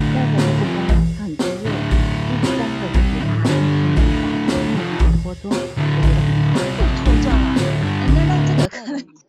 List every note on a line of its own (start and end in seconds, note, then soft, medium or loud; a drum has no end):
0.00 0.62 D2 loud
0.00 0.63 A2 loud
0.00 0.63 D3 loud
0.38 snare loud
0.38 open hi-hat medium
0.63 0.88 F2 medium
0.63 0.89 C3 medium
0.63 0.89 F3 loud
0.88 kick loud
0.88 open hi-hat medium
1.39 snare loud
1.39 open hi-hat medium
1.65 2.42 D2 medium
1.65 2.43 A2 medium
1.65 2.43 D3 medium
1.91 kick loud
1.91 open hi-hat medium
2.43 2.93 C3 medium
2.43 2.94 G3 loud
2.43 2.94 C4 medium
2.43 snare loud
2.43 open hi-hat medium
2.94 3.19 C3 medium
2.94 3.20 G3 loud
2.94 3.20 C4 loud
2.94 kick loud
2.94 open hi-hat medium
3.20 3.41 D2 medium
3.20 3.41 A2 medium
3.45 3.96 G2 loud
3.45 3.97 D3 loud
3.45 3.98 G3 loud
3.45 snare loud
3.45 open hi-hat medium
3.96 4.73 D2 medium
3.96 4.74 A2 medium
3.96 4.74 D3 loud
3.96 kick loud
3.96 open hi-hat medium
4.48 snare loud
4.48 open hi-hat medium
4.74 4.99 F2 medium
4.74 5.00 C3 loud
4.74 5.00 F3 loud
4.99 kick loud
4.99 open hi-hat medium
5.51 snare loud
5.51 open hi-hat medium
5.77 6.53 D2 medium
5.77 6.54 A2 medium
5.77 6.54 D3 loud
6.03 kick loud
6.03 open hi-hat medium
6.54 6.79 C3 medium
6.54 6.79 G3 medium
6.54 6.80 C4 loud
6.54 snare loud
6.54 open hi-hat medium
6.80 7.04 F2 medium
6.80 7.05 C3 medium
6.80 7.05 F3 loud
6.80 kick medium
7.05 7.30 D2 medium
7.05 7.31 A2 loud
7.05 7.31 D3 loud
7.05 kick loud
7.05 open hi-hat medium
7.31 7.56 C3 medium
7.31 7.56 G3 loud
7.31 7.56 C4 loud
7.31 kick medium
7.56 7.81 D2 medium
7.56 7.82 A2 loud
7.56 7.82 D3 loud
7.56 snare loud
7.56 open hi-hat medium
7.82 8.07 G2 medium
7.82 8.07 D3 medium
7.82 8.08 G3 medium
8.07 8.65 D2 medium
8.07 8.65 A2 loud
8.07 8.65 D3 loud
8.07 kick loud
8.07 open hi-hat medium
8.58 snare loud
8.58 open hi-hat medium